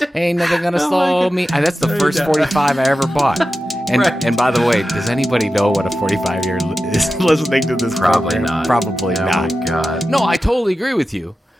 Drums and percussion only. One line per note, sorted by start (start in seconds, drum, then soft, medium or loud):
1.49 closed hi-hat medium
1.66 closed hi-hat medium
1.83 closed hi-hat medium
2.00 closed hi-hat medium
2.17 closed hi-hat medium
2.34 closed hi-hat medium
2.51 closed hi-hat medium
2.68 closed hi-hat medium
2.85 closed hi-hat medium
3.02 closed hi-hat medium
3.19 closed hi-hat medium
3.36 closed hi-hat medium
3.53 closed hi-hat medium
3.70 closed hi-hat loud
3.87 closed hi-hat medium
4.04 closed hi-hat medium
4.21 closed hi-hat medium
4.38 closed hi-hat medium
4.55 closed hi-hat medium
4.73 closed hi-hat medium
4.90 closed hi-hat medium
5.07 closed hi-hat medium
5.24 closed hi-hat medium
5.41 closed hi-hat medium
5.58 closed hi-hat medium
5.75 closed hi-hat medium
5.92 closed hi-hat medium
6.09 closed hi-hat medium
6.26 closed hi-hat medium
6.43 closed hi-hat medium
6.60 closed hi-hat medium
6.77 closed hi-hat medium
6.94 closed hi-hat medium
7.11 closed hi-hat medium
7.28 closed hi-hat medium
7.45 closed hi-hat medium
7.62 closed hi-hat medium
7.79 closed hi-hat medium
7.96 closed hi-hat medium
8.13 closed hi-hat medium
8.31 closed hi-hat medium
8.48 closed hi-hat medium
8.65 closed hi-hat medium
8.82 closed hi-hat medium
8.99 closed hi-hat medium
9.16 closed hi-hat medium
9.33 closed hi-hat medium
9.50 closed hi-hat medium
9.67 closed hi-hat medium
9.84 closed hi-hat medium
10.01 closed hi-hat medium
10.18 closed hi-hat medium